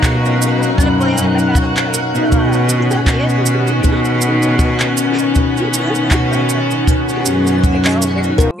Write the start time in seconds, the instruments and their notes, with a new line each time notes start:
Already playing: twelve-string acoustic guitar B2 C#4 D#4, string quartet F#3 A#3 D#4, synth texture F#6
0.03 cello B2, twelve-string acoustic guitar F#4, kick, clap, shaker
0.25 twelve-string acoustic guitar C#4, shaker
0.42 twelve-string acoustic guitar F#4, shaker
0.63 twelve-string acoustic guitar D#4, shaker
0.78 cello F#2, twelve-string acoustic guitar B2, kick, shaker
1.01 twelve-string acoustic guitar C#4, shaker
1.17 cello F#2, twelve-string acoustic guitar D#4, shaker
1.39 twelve-string acoustic guitar C#4, shaker
1.55 twelve-string acoustic guitar F#4, kick, shaker
1.77 twelve-string acoustic guitar C#4, clap, shaker
1.94 twelve-string acoustic guitar F#4, shaker
2.15 cello B2, twelve-string acoustic guitar D#4, shaker
2.32 twelve-string acoustic guitar B2, cello B2, string quartet D#3 B3 C#4, kick, shaker
2.53 twelve-string acoustic guitar C#4, shaker
2.69 twelve-string acoustic guitar D#4, shaker
2.91 twelve-string acoustic guitar C#4, shaker
3.06 cello B2, twelve-string acoustic guitar F#4, kick, clap, shaker
3.29 twelve-string acoustic guitar C#4, shaker
3.46 twelve-string acoustic guitar F#4, shaker
3.67 twelve-string acoustic guitar D#4, shaker
3.84 twelve-string acoustic guitar B2, cello B2, kick, shaker
4.05 twelve-string acoustic guitar C#4, shaker
4.21 twelve-string acoustic guitar D#4, shaker
4.42 twelve-string acoustic guitar C#4, shaker
4.59 twelve-string acoustic guitar F#4, kick, shaker
4.80 twelve-string acoustic guitar C#4, clap, shaker
4.97 twelve-string acoustic guitar F#4, shaker
5.19 twelve-string acoustic guitar D#4, shaker
5.35 twelve-string acoustic guitar B2, kick, shaker
5.57 twelve-string acoustic guitar C#4, shaker
5.74 twelve-string acoustic guitar D#4, shaker
5.95 twelve-string acoustic guitar C#4, shaker
6.11 cello B2, twelve-string acoustic guitar F#4, kick, clap, shaker
6.33 twelve-string acoustic guitar C#4, shaker
6.49 twelve-string acoustic guitar F#4, shaker
6.71 twelve-string acoustic guitar D#4, shaker
6.87 twelve-string acoustic guitar B2, kick, shaker
7.09 twelve-string acoustic guitar C#4, shaker
7.26 cello F#2, twelve-string acoustic guitar D#4, shaker
7.47 twelve-string acoustic guitar C#4, shaker
7.64 twelve-string acoustic guitar F#4, kick, shaker
7.85 twelve-string acoustic guitar C#4, clap, shaker
8.02 twelve-string acoustic guitar F#4, shaker
8.23 twelve-string acoustic guitar D#4, shaker
8.38 cello B2, twelve-string acoustic guitar B2, string quartet F#3 A#3 D#4, music box A#4, synth texture A#6, kick, shaker